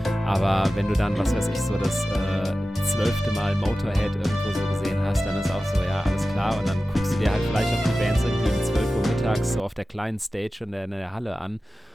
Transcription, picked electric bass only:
\new Staff \with { instrumentName = "Picked electric bass" } { \clef bass \time 4/4 \key g \mixolydian \tempo 4 = 100 a,,8 a,,8 a,,8 a,,8 a,,8 b,,8 a,,8 g,,8~ | g,,8 g,,8 g,,8 g,,8 g,,8 g,,8 g,,8 g,,8 | g,,8 g,,8 g,,8 g,,8 g,,8 a,,8 g,,8 g,,8 | bes,,8 bes,,8 bes,,8 bes,,8 bes,,8 c,8 bes,,8 bes,,8 | }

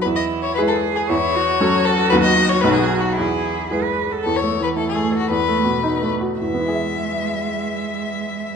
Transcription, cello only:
\new Staff \with { instrumentName = "Cello" } { \time 2/4 \key e \major \tempo 4 = 112 e'4 gis'4 | e'8 fis'4.~ | fis'4 fis'4 | gis'4 gis'16 b'8 a'16 |
r8 a8 r8 a8 | r8 a8 r8 a8 | gis2~ | gis2 | }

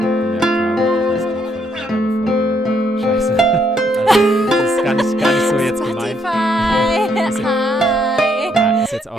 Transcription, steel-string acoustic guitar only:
\new Staff \with { instrumentName = "Steel-string acoustic guitar" } { \time 12/8 \key f \major \tempo 4. = 54 << { c'8 a8 c'4. a8 c'8 a8 c'4. a8 | c'8 a8 c'4. a8 c'8 a8 c'4. a8 | } \\ { f,4 r8 f,4 r8 f,4 r8 f,4 r8 | f,4 r8 f,4 r8 f,4 r8 f,4 r8 | } >> }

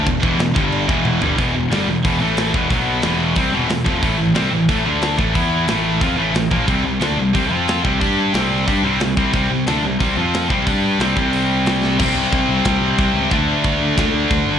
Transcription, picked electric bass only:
\new Staff \with { instrumentName = "Picked electric bass" } { \clef bass \time 4/4 \key c \major \tempo 4 = 181 e,,8 e,,8 e,,8 g,,4 e,,4 g,,8 | e,,8 e,,8 g,,8 e,,8 e,,8 a,,4 e,,8 | b,,4 e,,4 c,8 e,,8 e,,8 f,,8 | a,,8 a,,8 c,8 a,,8 a,,8 d,4 a,,8 |
e,4 a,,4 f,8 a,,8 a,,8 ais,,8 | c,8 c,8 d,8 c,8 c,8 f,4 c,8 | g,4 c,4 g,8 c,8 c,8 c,8 | c,8 c,8 d,8 c,8 c,8 f,4 c,8 |
g,4 c,8 c,2~ c,8 | c,8 c,8 c,8 c,8 c,8 c,8 c,8 cis,8 | d,4 d,8 d,8 d,8 d,8 d,8 g,,8 | }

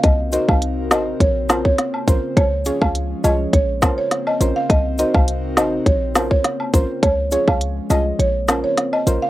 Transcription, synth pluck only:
\new Staff \with { instrumentName = "Synth pluck" } { \time 4/4 \key bes \minor \tempo 4 = 103 r8 <ees' ges' bes' c''>8 r8 <ees' ges' bes' c''>8 r8 <des' f' bes' c''>8 r8 <des' f' bes' c''>8 | r8 <des' f' aes' des''>8 r8 <des' f' aes' des''>8 r8 <des' f' bes' c''>8 r8 <des' f' bes' c''>8 | r8 <ees' ges' bes' c''>8 r8 <ees' ges' bes' c''>8 r8 <des' f' bes' c''>8 r8 <des' f' bes' c''>8 | r8 <des' f' aes' des''>8 r8 <des' f' aes' ees''>8 r8 <des' f' bes' c''>8 r8 <des' f' bes' c''>8 | }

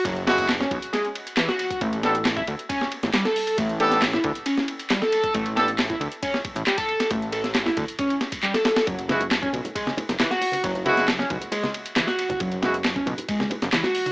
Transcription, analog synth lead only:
\new Staff \with { instrumentName = "Analog synth lead" } { \time 4/4 \key fis \minor \tempo 4 = 136 fis16 r16 fis'16 r8 cis'16 r8 gis16 r8. e16 fis'8. | a16 r16 a'16 r8 e'16 r8 cis'16 r8. g16 a'8. | a16 r16 a'16 r8 e'16 r8 cis'16 r8. g16 a'8. | a16 r16 a'16 r8 e'16 r8 cis'16 r8. g16 a'8. |
a16 r16 a'16 r8 e'16 r8 cis'16 r8. g16 a'8. | fis16 r16 fis'16 r8 cis'16 r8 gis16 r8. e16 fis'8. | fis16 r16 fis'16 r8 cis'16 r8 gis16 r8. e16 fis'8. | fis16 r16 fis'16 r8 cis'16 r8 gis16 r8. e16 fis'8. | }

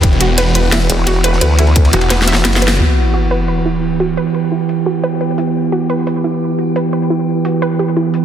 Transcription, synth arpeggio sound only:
\new Staff \with { instrumentName = "Synth arpeggio sound" } { \time 4/4 \key e \minor \tempo 4 = 174 r8 fis'8 b'8 b'8 e'8 r8 fis'8 b'8 | b'8 e'8 r8 fis'8 b'8 e''8 e'8 b'8 | e'8 r8 fis'8 b'8 b'8 e'8 r8 fis'8 | b'8 b'8 e'8 r8 fis'8 b'8 b'8 e'8 |
r8 fis'8 b'8 b'8 e'8 r8 fis'8 b'8 | b'8 e'8 r8 fis'8 b'8 g'8 e'8 r8 | }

